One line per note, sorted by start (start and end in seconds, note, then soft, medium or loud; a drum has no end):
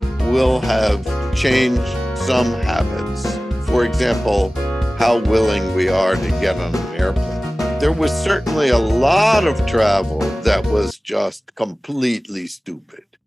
0.02 0.09 C2 medium
0.02 0.16 C4 medium
0.02 0.16 F4 medium
0.02 0.16 G#4 medium
0.02 kick medium
0.02 closed hi-hat medium
0.02 tambourine soft
0.10 0.17 C#2 medium
0.19 0.41 D#2 medium
0.19 0.50 A#3 medium
0.19 0.61 D#4 loud
0.19 0.61 F#4 loud
0.19 0.50 F#4 medium
0.19 0.60 A#4 loud
0.19 0.50 D#5 medium
0.19 kick medium
0.19 closed hi-hat medium
0.19 tambourine medium
0.45 0.60 D#3 medium
0.45 kick medium
0.45 closed hi-hat medium
0.45 tambourine medium
0.63 0.85 B1 medium
0.63 0.94 A#3 medium
0.63 0.94 F#4 medium
0.63 0.94 F#5 medium
0.63 snare loud
0.63 closed hi-hat medium
0.63 tambourine medium
0.89 1.03 C2 medium
0.89 kick medium
0.89 closed hi-hat medium
0.89 tambourine medium
1.05 1.28 C#2 loud
1.05 1.37 B3 medium
1.05 1.48 C#4 loud
1.05 1.37 F4 medium
1.05 1.48 F4 loud
1.05 1.48 G#4 loud
1.05 1.37 C#5 medium
1.05 closed hi-hat medium
1.05 tambourine medium
1.20 snare soft
1.33 1.58 G#1 medium
1.33 kick medium
1.33 closed hi-hat medium
1.33 tambourine medium
1.50 1.77 B3 medium
1.50 1.71 F4 medium
1.50 1.77 F4 medium
1.50 1.71 G#4 medium
1.50 1.71 B4 loud
1.50 1.75 C#5 medium
1.50 snare loud
1.50 closed hi-hat medium
1.50 tambourine medium
1.76 1.83 F#1 medium
1.76 2.27 A#3 medium
1.76 1.91 C#4 medium
1.76 1.90 F4 medium
1.76 2.27 F#4 medium
1.76 1.90 G#4 medium
1.76 2.27 C#5 medium
1.76 kick medium
1.76 closed hi-hat medium
1.76 tambourine soft
1.85 1.92 F#1 medium
1.93 2.16 C#2 medium
1.93 2.34 C#4 loud
1.93 2.35 F#4 loud
1.93 2.35 A#4 loud
1.93 closed hi-hat medium
1.93 tambourine medium
2.18 2.34 F#2 medium
2.18 2.36 A#4 medium
2.18 2.37 C#5 medium
2.18 closed hi-hat medium
2.18 tambourine medium
2.37 2.59 F#1 medium
2.37 2.68 A#3 medium
2.37 2.63 F#4 medium
2.37 2.69 F#4 medium
2.37 2.62 A#4 medium
2.37 2.68 C#5 medium
2.37 snare loud
2.37 closed hi-hat loud
2.37 tambourine medium
2.63 2.78 E1 medium
2.63 3.05 D#4 medium
2.63 3.05 F#4 medium
2.63 kick medium
2.63 closed hi-hat medium
2.63 tambourine medium
2.79 3.02 F1 loud
2.79 3.11 G#3 medium
2.79 3.21 C4 loud
2.79 3.21 F4 loud
2.79 3.12 F4 medium
2.79 3.21 G#4 loud
2.79 3.12 C5 medium
2.79 kick loud
2.79 closed hi-hat medium
2.79 tambourine loud
3.06 3.33 C2 medium
3.06 closed hi-hat medium
3.06 tambourine medium
3.23 3.56 G#3 medium
3.23 3.45 F4 medium
3.23 3.55 F4 medium
3.23 3.45 G#4 loud
3.23 3.45 C5 loud
3.23 3.56 C5 medium
3.23 snare loud
3.23 closed hi-hat medium
3.23 tambourine medium
3.49 3.58 C2 medium
3.49 3.64 C4 medium
3.49 3.64 F4 medium
3.49 3.64 G#4 medium
3.49 kick medium
3.49 closed hi-hat medium
3.49 tambourine medium
3.59 3.66 C#2 medium
3.67 3.90 D#2 loud
3.67 3.99 A#3 medium
3.67 4.08 D#4 loud
3.67 4.08 F#4 loud
3.67 3.99 F#4 medium
3.67 4.09 A#4 loud
3.67 3.98 D#5 medium
3.67 kick medium
3.67 closed hi-hat medium
3.67 tambourine medium
3.93 4.08 D#3 medium
3.93 kick medium
3.93 snare soft
3.93 closed hi-hat medium
3.93 tambourine medium
4.11 4.33 B1 loud
4.11 4.42 A#3 medium
4.11 4.42 F#4 medium
4.11 4.42 D#5 medium
4.11 snare loud
4.11 closed hi-hat medium
4.11 tambourine medium
4.38 4.52 C2 loud
4.38 kick medium
4.38 closed hi-hat medium
4.38 tambourine medium
4.55 4.82 C#2 loud
4.55 4.86 B3 medium
4.55 4.96 C#4 loud
4.55 4.96 F4 loud
4.55 4.86 F4 medium
4.55 4.96 G#4 loud
4.55 4.86 C#5 medium
4.55 closed hi-hat medium
4.55 tambourine loud
4.81 5.07 G#1 loud
4.81 kick medium
4.81 closed hi-hat medium
4.81 tambourine medium
4.98 5.26 B3 medium
4.98 5.19 F4 loud
4.98 5.25 F4 medium
4.98 5.19 G#4 medium
4.98 5.20 B4 loud
4.98 5.25 C#5 medium
4.98 snare loud
4.98 closed hi-hat medium
4.98 tambourine medium
5.25 5.32 F#1 medium
5.25 5.76 A#3 medium
5.25 5.39 C#4 medium
5.25 5.39 F4 medium
5.25 5.76 F#4 medium
5.25 5.39 G#4 medium
5.25 5.76 C#5 loud
5.25 kick loud
5.25 closed hi-hat medium
5.25 tambourine medium
5.34 5.41 F#1 medium
5.42 5.64 C#2 medium
5.42 5.83 C#4 loud
5.42 5.83 F#4 loud
5.42 5.83 A#4 loud
5.42 closed hi-hat medium
5.42 tambourine medium
5.68 5.83 F#2 loud
5.68 closed hi-hat medium
5.68 tambourine medium
5.85 5.96 F#1 medium
5.85 6.17 A#3 medium
5.85 6.17 F#4 medium
5.85 6.17 C#5 medium
5.85 snare medium
5.85 tambourine medium
6.13 6.19 A#1 medium
6.13 snare medium
6.13 tambourine medium
6.21 6.28 C2 medium
6.21 snare medium
6.29 6.51 D#2 loud
6.29 6.61 A#3 loud
6.29 6.60 F#4 medium
6.29 6.61 D#5 loud
6.29 kick loud
6.29 crash loud
6.29 tambourine loud
6.44 snare soft
6.56 6.81 A#1 loud
6.56 closed hi-hat medium
6.56 tambourine medium
6.73 6.89 A#3 medium
6.73 6.89 F#4 medium
6.73 6.90 G#4 medium
6.73 snare loud
6.73 closed hi-hat medium
6.73 tambourine medium
6.99 7.06 A#1 medium
6.99 7.10 A#3 medium
6.99 7.10 F#4 medium
6.99 7.07 F#4 medium
6.99 7.07 A#4 medium
6.99 7.10 C#5 medium
6.99 7.06 D#5 medium
6.99 kick medium
6.99 closed hi-hat medium
6.99 tambourine medium
7.09 7.15 C2 medium
7.16 7.38 A#1 medium
7.16 7.47 A#3 medium
7.16 7.47 F#4 medium
7.16 7.47 D#5 medium
7.16 kick medium
7.16 closed hi-hat medium
7.16 tambourine medium
7.29 snare soft
7.42 7.58 D#3 loud
7.42 7.49 F#4 loud
7.42 7.49 A#4 medium
7.42 7.49 D#5 loud
7.42 snare soft
7.42 closed hi-hat medium
7.42 tambourine medium
7.59 7.82 C#2 medium
7.59 7.90 A#3 medium
7.59 7.92 F#4 medium
7.59 7.90 F#4 medium
7.59 7.92 A#4 medium
7.59 7.90 D#5 medium
7.59 7.93 D#5 loud
7.59 snare loud
7.59 closed hi-hat medium
7.59 tambourine medium
7.84 7.99 D2 loud
7.84 kick medium
7.84 open hi-hat medium
7.84 tambourine medium
8.02 8.30 D#2 loud
8.02 8.34 A#3 loud
8.02 8.34 F#4 loud
8.02 8.33 D#5 loud
8.02 closed hi-hat loud
8.02 tambourine loud
8.28 8.55 A#1 medium
8.28 closed hi-hat medium
8.28 tambourine medium
8.46 8.63 A#3 medium
8.46 8.63 F#4 medium
8.46 8.63 G#4 medium
8.46 snare loud
8.46 closed hi-hat medium
8.46 tambourine medium
8.71 8.80 C2 medium
8.71 8.84 A#3 medium
8.71 8.79 F#4 medium
8.71 8.84 F#4 medium
8.71 8.84 G#4 medium
8.71 8.79 A#4 medium
8.71 8.79 D#5 medium
8.71 kick medium
8.71 closed hi-hat medium
8.71 tambourine medium
8.82 8.89 A#1 medium
8.90 9.12 A#1 medium
8.90 9.21 A#3 medium
8.90 9.21 F#4 medium
8.90 9.21 D#5 loud
8.90 kick medium
8.90 closed hi-hat medium
8.90 tambourine medium
9.14 9.31 D#3 loud
9.14 9.20 F#4 medium
9.14 9.21 A#4 loud
9.14 9.21 D#5 loud
9.14 snare soft
9.14 closed hi-hat medium
9.14 tambourine medium
9.32 9.55 D#2 medium
9.32 9.58 A#3 medium
9.32 9.66 F#4 medium
9.32 9.58 F#4 medium
9.32 9.66 A#4 loud
9.32 9.60 C5 loud
9.32 9.66 C#5 loud
9.32 snare loud
9.32 closed hi-hat loud
9.32 tambourine medium
9.59 9.96 F#1 loud
9.59 10.10 A#3 medium
9.59 10.10 F#4 medium
9.59 10.10 C#5 medium
9.59 kick loud
9.59 closed hi-hat medium
9.59 tambourine medium
9.77 closed hi-hat medium
9.77 tambourine loud
10.02 10.28 C#2 loud
10.02 closed hi-hat medium
10.02 tambourine medium
10.20 10.37 A#3 medium
10.20 10.37 F#4 medium
10.20 10.37 C#5 medium
10.20 snare loud
10.20 closed hi-hat loud
10.20 tambourine medium
10.46 10.54 A#1 loud
10.46 10.57 A#3 medium
10.46 10.58 F#4 medium
10.46 10.55 F#4 medium
10.46 10.55 A#4 medium
10.46 10.58 C#5 medium
10.46 10.55 C#5 medium
10.46 kick loud
10.46 closed hi-hat medium
10.46 tambourine medium
10.54 10.62 A#1 medium
10.64 10.86 C#2 loud
10.64 10.91 A#3 medium
10.64 10.91 F#4 medium
10.64 10.91 A#4 medium
10.64 kick medium
10.64 closed hi-hat medium
10.64 tambourine medium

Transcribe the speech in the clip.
will have changed some habits. For example, how willing we are to get on an airplane. There was certainly a lot of travel that was just completely stupid.